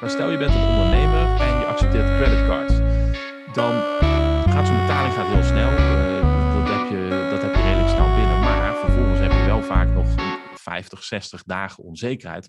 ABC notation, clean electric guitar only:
X:1
M:4/4
L:1/8
Q:"Swing 16ths" 1/4=68
K:F#m
V:1 name="Clean electric guitar"
z [CFAc] z [CFAc] z [CFAc] z [CFAc] | z [DFAd] z [DFAd] z [DFBd] z [DFBd] | z [CFAc] z [CFAc] z [CFAc] z [CFAc] |]